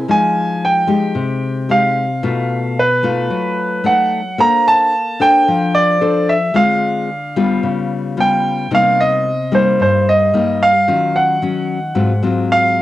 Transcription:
0.08 1.14 F3 medium
0.08 0.85 G#3 medium
0.08 0.85 D#4 soft
0.08 0.65 G#5 medium
0.65 1.74 G5 medium
0.87 1.65 G#3 medium
0.87 1.65 D#4 medium
0.87 1.65 G4 medium
1.15 2.21 C3 medium
1.69 2.04 G#3 soft
1.69 2.04 D#4 medium
1.69 2.05 G4 medium
1.69 2.82 F5 medium
2.23 3.29 B2 medium
2.23 2.77 A3 soft
2.23 2.77 D#4 soft
2.23 2.77 F4 medium
2.79 3.90 B4 medium
3.03 3.81 A3 medium
3.03 3.81 D#4 medium
3.03 3.81 F4 medium
3.30 4.36 F#3 medium
3.84 4.20 A3 medium
3.84 4.20 D#4 medium
3.84 4.42 F#5 medium
4.38 5.44 A#3 medium
4.38 4.93 D4 medium
4.38 4.93 A4 medium
4.38 4.93 C5 medium
4.38 4.68 A#5 loud
4.68 5.23 A5 loud
5.20 5.97 D4 medium
5.20 5.97 A4 medium
5.20 5.97 C5 medium
5.20 5.77 G5 loud
5.48 6.53 F3 medium
5.75 6.30 D5 loud
6.01 6.36 D4 medium
6.01 6.36 A4 medium
6.01 6.37 C5 medium
6.29 6.57 E5 medium
6.54 7.61 D3 medium
6.54 7.09 G#3 medium
6.54 7.09 C4 soft
6.54 7.09 F4 medium
6.54 7.60 F5 medium
7.36 8.13 G3 medium
7.36 8.13 B3 medium
7.36 8.14 F4 medium
7.63 8.69 C#3 medium
8.17 8.67 G3 soft
8.17 8.67 B3 medium
8.17 8.67 F4 medium
8.17 8.70 G5 medium
8.71 9.77 C3 medium
8.71 9.25 G3 medium
8.71 9.25 A#3 medium
8.71 9.25 D#4 medium
8.71 9.01 F5 medium
9.00 9.55 D#5 medium
9.52 10.29 G3 medium
9.52 10.29 A#3 medium
9.52 10.30 D#4 medium
9.52 9.80 C5 medium
9.80 10.85 G2 medium
9.80 10.09 C5 medium
10.09 10.64 D#5 medium
10.34 10.70 G3 medium
10.34 10.70 A#3 soft
10.34 10.71 D#4 medium
10.63 11.17 F5 medium
10.88 11.93 D#3 medium
10.88 11.38 F#3 medium
10.88 11.38 C#4 soft
10.88 11.38 F4 medium
11.16 12.20 F#5 medium
11.42 11.78 F#3 soft
11.42 11.79 C#4 medium
11.95 12.82 G#2 medium
11.95 12.12 F#3 medium
11.95 12.12 C4 soft
11.95 12.12 F4 medium
12.23 12.82 F#3 medium
12.23 12.82 C4 soft
12.23 12.82 F4 medium
12.52 12.82 F5 loud

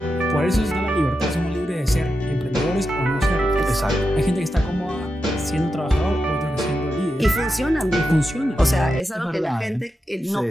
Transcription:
0.00 0.44 E2 medium
0.00 0.54 E2 medium
0.00 0.54 B2 medium
0.00 0.53 E3 medium
0.00 0.54 G3 medium
0.00 0.55 B3 medium
0.00 0.55 G4 medium
0.00 0.18 B4 loud
0.20 0.38 D5 medium
0.20 closed hi-hat medium
0.38 0.70 B4 medium
0.54 1.57 D2 medium
0.54 0.88 D3 medium
0.54 0.88 A3 medium
0.54 0.87 D4 medium
0.54 0.85 F#4 medium
0.54 kick loud
0.54 closed hi-hat medium
0.71 0.88 A4 medium
0.86 1.20 A3 soft
0.86 1.21 D4 soft
0.86 1.21 F#4 soft
0.86 2.18 D5 medium
1.20 1.55 D3 medium
1.20 1.55 A3 medium
1.20 1.54 D4 medium
1.20 1.52 F#4 medium
1.20 snare loud
1.20 closed hi-hat medium
1.53 1.87 A3 soft
1.53 1.88 D4 soft
1.53 1.88 F#4 soft
1.53 closed hi-hat medium
1.87 2.45 B1 medium
1.87 2.21 D3 medium
1.87 2.22 A3 medium
1.87 2.21 D4 medium
1.87 2.19 F#4 medium
1.87 kick loud
1.87 closed hi-hat medium
2.20 2.53 A3 medium
2.20 2.54 D4 medium
2.20 2.54 F#4 medium
2.54 3.12 A1 medium
2.54 3.20 D3 medium
2.54 3.22 A3 medium
2.54 3.22 D4 medium
2.54 3.23 F#4 medium
2.54 snare loud
2.54 closed hi-hat medium
2.89 3.06 A4 medium
2.89 closed hi-hat medium
3.06 3.22 B4 medium
3.21 4.25 G1 medium
3.21 3.55 G2 medium
3.21 3.56 D3 medium
3.21 3.56 G3 medium
3.21 3.56 B3 medium
3.21 3.55 D4 medium
3.21 5.88 G4 medium
3.21 3.53 G4 medium
3.21 5.89 B4 medium
3.21 3.39 D5 medium
3.21 5.89 D5 medium
3.21 kick loud
3.21 closed hi-hat medium
3.39 3.55 E5 medium
3.55 3.87 G3 soft
3.55 3.88 B3 soft
3.55 3.88 D4 soft
3.55 3.89 G4 medium
3.55 4.21 D5 medium
3.88 4.22 G2 medium
3.88 4.23 D3 medium
3.88 4.23 G3 medium
3.88 4.22 B3 medium
3.88 4.21 D4 medium
3.88 4.20 G4 medium
3.88 snare loud
3.88 closed hi-hat medium
4.21 4.54 G3 soft
4.21 4.55 B3 soft
4.21 4.56 D4 medium
4.21 4.56 G4 soft
4.21 closed hi-hat medium
4.55 5.60 D2 medium
4.55 4.90 G3 medium
4.55 4.90 B3 medium
4.55 4.89 D4 medium
4.55 4.88 G4 medium
4.55 kick loud
4.55 closed hi-hat medium
4.89 5.22 G3 medium
4.89 5.23 B3 medium
4.89 5.23 D4 medium
4.89 5.23 G4 medium
5.23 5.90 G2 medium
5.23 5.89 D3 medium
5.23 5.90 G3 medium
5.23 5.91 B3 medium
5.23 5.91 D4 medium
5.23 5.91 G4 medium
5.23 snare loud
5.23 closed hi-hat medium
5.58 closed hi-hat medium
5.91 6.94 D2 medium
5.91 6.24 D3 medium
5.91 6.25 A3 medium
5.91 6.24 D4 medium
5.91 6.23 F#4 medium
5.91 6.11 G4 medium
5.91 8.57 A4 medium
5.91 8.58 D5 medium
5.91 kick loud
5.91 closed hi-hat medium
6.11 8.57 F#4 medium
6.24 6.57 A3 soft
6.24 6.57 D4 soft
6.24 6.58 F#4 soft
6.24 7.22 D5 medium
6.57 6.91 D3 medium
6.57 6.91 A3 medium
6.57 6.92 D4 medium
6.57 6.90 F#4 medium
6.57 snare loud
6.57 closed hi-hat medium
6.91 7.24 A3 soft
6.91 7.25 D4 soft
6.91 7.25 F#4 medium
6.91 closed hi-hat medium
7.24 8.28 A1 medium
7.24 7.58 D3 medium
7.24 7.59 A3 medium
7.24 7.59 D4 medium
7.24 7.57 F#4 medium
7.24 7.42 E5 medium
7.24 kick loud
7.24 closed hi-hat medium
7.42 7.91 A5 medium
7.58 7.91 A3 soft
7.58 7.92 D4 soft
7.58 7.92 F#4 medium
7.91 8.59 D3 medium
7.91 8.59 A3 medium
7.91 8.60 D4 medium
7.91 8.60 F#4 medium
7.91 9.00 F#5 loud
7.91 snare loud
7.91 closed hi-hat medium
8.26 closed hi-hat medium
8.59 9.00 C2 medium
8.59 8.92 C3 medium
8.59 8.93 E3 medium
8.59 8.93 G3 medium
8.59 8.92 C4 medium
8.59 9.00 G4 medium
8.59 8.91 G4 medium
8.59 9.00 C5 medium
8.59 8.87 D5 medium
8.59 kick loud
8.59 closed hi-hat medium
8.87 9.00 E5 medium
8.92 9.00 G3 soft
8.92 9.00 C4 medium
8.92 9.00 G4 medium

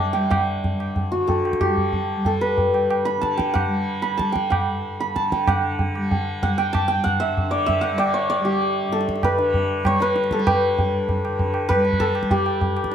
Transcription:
0.00 0.65 G2 medium
0.00 1.16 D3 medium
0.00 0.15 G3 medium
0.00 0.44 A4 medium
0.00 0.51 B4 medium
0.00 1.78 D5 medium
0.00 1.79 E5 medium
0.00 0.19 F#5 medium
0.00 1.82 A5 medium
0.13 1.66 G3 medium
0.13 0.36 G5 medium
0.13 tabla na medium
0.30 1.67 F#5 medium
0.30 tabla na loud
0.30 tabla ge medium
0.64 2.66 G2 medium
0.64 tabla tin medium
0.64 tabla ge medium
0.80 tabla na medium
0.96 tabla tin medium
0.96 tabla ge medium
1.12 1.67 F#4 medium
1.16 3.16 D3 medium
1.28 2.26 A4 medium
1.28 tabla tin medium
1.28 tabla ge medium
1.45 tabla na medium
1.53 tabla ke medium
1.61 3.60 G4 medium
1.61 tabla na medium
1.61 tabla ge medium
1.66 2.17 G3 medium
1.77 tabla ge medium
1.93 tabla tin medium
1.93 tabla ge medium
2.17 3.66 G3 medium
2.25 5.18 A4 medium
2.25 tabla tin medium
2.25 tabla ge medium
2.41 5.16 B4 medium
2.58 tabla tin medium
2.58 tabla ge medium
2.67 4.65 G2 medium
2.74 tabla na medium
2.90 tabla na medium
3.05 4.02 B5 medium
3.05 tabla te medium
3.17 5.15 D3 medium
3.21 4.17 A5 medium
3.21 tabla ke medium
3.37 3.60 G5 medium
3.37 tabla ke medium
3.54 4.38 F#5 medium
3.54 tabla na medium
3.54 tabla ge medium
3.66 4.17 G3 medium
4.02 5.00 B5 medium
4.02 tabla te medium
4.17 5.97 G3 medium
4.17 5.15 A5 medium
4.17 tabla ke medium
4.32 4.56 G5 medium
4.32 tabla ke medium
4.50 5.38 F#5 medium
4.50 tabla na medium
4.50 tabla ge medium
4.66 6.94 G2 medium
5.00 6.82 B5 medium
5.00 tabla te medium
5.15 5.48 D3 medium
5.15 6.72 A5 medium
5.15 tabla ke medium
5.32 5.54 G5 medium
5.32 tabla ke medium
5.47 7.43 D3 medium
5.47 6.42 F#5 medium
5.47 tabla na loud
5.47 tabla ge loud
5.79 tabla tin medium
5.79 tabla ge medium
5.95 6.45 G3 medium
5.95 tabla na medium
6.11 tabla tin medium
6.11 tabla ge medium
6.43 7.92 G3 medium
6.43 6.64 F#5 medium
6.43 tabla tin medium
6.43 tabla ge medium
6.58 6.88 G5 loud
6.58 tabla na medium
6.73 8.66 A5 loud
6.73 tabla na medium
6.73 tabla ge medium
6.88 7.10 G5 loud
6.94 8.88 G2 medium
7.04 7.81 F#5 loud
7.04 tabla tin medium
7.04 tabla ge medium
7.20 7.66 E5 medium
7.37 tabla tin medium
7.37 tabla ge medium
7.43 9.36 D3 medium
7.51 7.98 D5 medium
7.66 9.97 E5 loud
7.66 tabla tin medium
7.66 tabla ge medium
7.81 8.51 F#5 medium
7.81 tabla na medium
7.92 8.40 G3 medium
7.98 8.20 D5 loud
7.98 tabla na medium
8.14 8.36 C#5 medium
8.30 9.92 D5 medium
8.30 tabla tin medium
8.40 9.83 G3 medium
8.45 11.59 G4 medium
8.62 tabla tin medium
8.88 10.78 G2 medium
8.92 10.32 A4 medium
8.92 tabla te medium
9.01 tabla te medium
9.09 tabla ke medium
9.16 tabla te medium
9.23 10.01 B4 medium
9.23 tabla na medium
9.23 tabla ge medium
9.37 11.27 D3 medium
9.37 tabla te medium
9.54 tabla tin medium
9.54 tabla ge medium
9.83 10.32 G3 medium
9.83 12.42 C#5 loud
9.83 tabla na medium
9.83 tabla ge medium
10.01 10.46 B4 loud
10.01 tabla te medium
10.16 tabla te medium
10.24 tabla te medium
10.31 11.74 G3 medium
10.31 11.99 A4 medium
10.31 tabla ke medium
10.39 tabla te medium
10.47 11.68 B4 medium
10.47 tabla na loud
10.47 tabla ge loud
10.79 12.68 G2 medium
10.79 tabla tin medium
10.79 tabla ge medium
11.09 tabla tin medium
11.09 tabla ge medium
11.25 12.94 D3 medium
11.25 tabla na medium
11.39 tabla tin medium
11.39 tabla ge medium
11.54 tabla na medium
11.69 12.94 B4 loud
11.69 tabla na medium
11.69 tabla ge medium
11.74 12.22 G3 medium
11.85 tabla te medium
11.93 tabla ge medium
12.00 12.94 A4 loud
12.00 tabla tin medium
12.00 tabla ge medium
12.15 tabla na medium
12.22 12.94 G3 medium
12.22 tabla ke medium
12.31 12.94 G4 medium
12.31 tabla tin medium
12.31 tabla ge medium
12.46 tabla na medium
12.61 tabla tin medium
12.61 tabla ge medium
12.68 12.94 G2 medium
12.77 tabla na medium
12.84 tabla ke medium

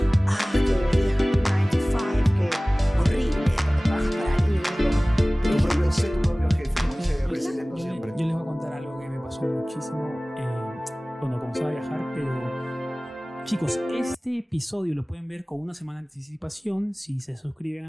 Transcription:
0.00 0.10 G1 loud
0.00 7.26 D3 medium
0.00 3.02 G3 medium
0.00 3.02 B3 medium
0.00 3.02 E4 medium
0.14 0.33 G2 loud
0.14 kick loud
0.14 closed hi-hat medium
0.40 clap loud
0.40 closed hi-hat medium
0.54 0.63 G1 loud
0.54 0.72 B3 loud
0.54 0.72 D4 medium
0.54 0.72 E4 medium
0.54 0.72 G4 medium
0.54 0.72 B4 loud
0.67 0.77 E1 loud
0.67 open hi-hat medium
0.81 0.90 D1 medium
0.93 1.23 G1 loud
0.93 1.06 B3 medium
0.93 1.06 D4 medium
0.93 1.06 E4 medium
0.93 1.06 G4 medium
0.93 1.06 B4 loud
0.93 kick loud
0.93 closed hi-hat loud
1.19 1.44 B3 medium
1.19 1.44 D4 medium
1.19 1.44 E4 medium
1.19 1.44 G4 medium
1.19 1.44 B4 loud
1.19 closed hi-hat medium
1.34 1.43 G1 medium
1.34 kick loud
1.46 1.66 G2 loud
1.46 clap loud
1.46 closed hi-hat loud
1.73 2.21 B3 medium
1.73 2.21 D4 medium
1.73 2.21 E4 medium
1.73 2.21 G4 medium
1.73 2.21 B4 loud
1.73 kick medium
1.73 closed hi-hat medium
1.87 1.96 G1 loud
1.99 closed hi-hat medium
2.14 2.23 G1 loud
2.26 2.45 G2 loud
2.26 2.51 A5 medium
2.26 kick loud
2.26 closed hi-hat medium
2.53 2.77 G5 medium
2.53 clap loud
2.53 closed hi-hat medium
2.67 2.76 G1 loud
2.79 2.89 G1 loud
2.79 3.04 D5 medium
2.79 open hi-hat medium
2.93 3.02 A1 medium
3.05 3.35 D1 loud
3.05 7.27 F3 medium
3.05 3.42 A3 medium
3.05 7.26 A3 medium
3.05 3.42 D4 medium
3.05 3.42 F4 medium
3.05 7.26 F4 medium
3.05 3.42 A4 medium
3.05 3.42 D5 loud
3.05 kick loud
3.05 closed hi-hat loud
3.32 closed hi-hat medium
3.46 3.55 D1 loud
3.46 kick loud
3.59 3.78 D2 loud
3.59 clap loud
3.59 closed hi-hat loud
3.85 4.28 A3 medium
3.85 4.28 D4 medium
3.85 4.28 F4 medium
3.85 4.28 A4 medium
3.85 4.28 D5 loud
3.85 kick medium
3.85 closed hi-hat medium
3.99 4.09 D1 loud
4.12 closed hi-hat medium
4.26 4.35 D1 loud
4.38 4.58 D2 loud
4.38 kick loud
4.38 closed hi-hat medium
4.65 clap loud
4.65 closed hi-hat medium
4.79 4.88 D1 medium
4.79 4.96 A3 loud
4.79 4.96 D4 medium
4.79 4.97 F4 medium
4.79 4.97 A4 medium
4.79 4.97 D5 loud
4.92 5.02 G1 loud
4.92 open hi-hat medium
5.06 5.15 A1 loud
5.18 5.48 D1 loud
5.18 5.31 A3 medium
5.18 5.31 D4 medium
5.18 5.31 F4 medium
5.18 5.31 A4 medium
5.18 5.31 D5 loud
5.18 kick loud
5.18 closed hi-hat loud
5.45 5.69 A3 medium
5.45 5.69 D4 medium
5.45 5.69 F4 medium
5.45 5.69 A4 medium
5.45 5.69 D5 loud
5.45 closed hi-hat medium
5.59 5.68 D1 medium
5.59 kick loud
5.71 5.91 D2 loud
5.71 clap loud
5.71 closed hi-hat loud
5.97 6.46 A3 medium
5.97 6.46 D4 medium
5.97 6.46 F4 medium
5.97 6.46 A4 medium
5.97 6.46 D5 loud
5.97 kick medium
5.97 closed hi-hat medium
6.12 6.21 D1 loud
6.24 6.34 D1 loud
6.24 kick medium
6.24 closed hi-hat medium
6.39 6.48 D2 medium
6.51 kick loud
6.51 closed hi-hat medium
6.65 6.74 D1 medium
6.65 closed hi-hat medium
6.77 6.88 E1 medium
6.77 clap loud
6.77 closed hi-hat medium
6.91 closed hi-hat soft
7.04 7.14 D1 loud
7.04 open hi-hat medium
7.18 7.27 F1 medium
7.30 11.51 C3 medium
7.30 14.15 A3 medium
7.30 9.39 C4 medium
7.30 9.39 E4 medium
7.30 11.51 E4 medium
7.30 9.39 A4 medium
7.30 9.41 B4 medium
7.30 9.39 B4 medium
9.42 11.51 C4 medium
9.42 11.51 E4 medium
9.42 11.51 A4 medium
9.42 11.53 A4 medium
9.42 11.51 B4 medium
11.55 14.15 C3 medium
11.55 13.63 C4 medium
11.55 13.64 F4 medium
11.55 14.15 F4 medium
11.55 13.64 A4 medium
11.55 13.66 C5 medium
11.55 13.64 C5 medium
11.55 swell medium
13.67 14.15 C4 medium
13.67 14.15 F4 medium
13.67 14.15 A4 medium
13.67 14.15 C5 medium
13.67 14.15 D5 medium

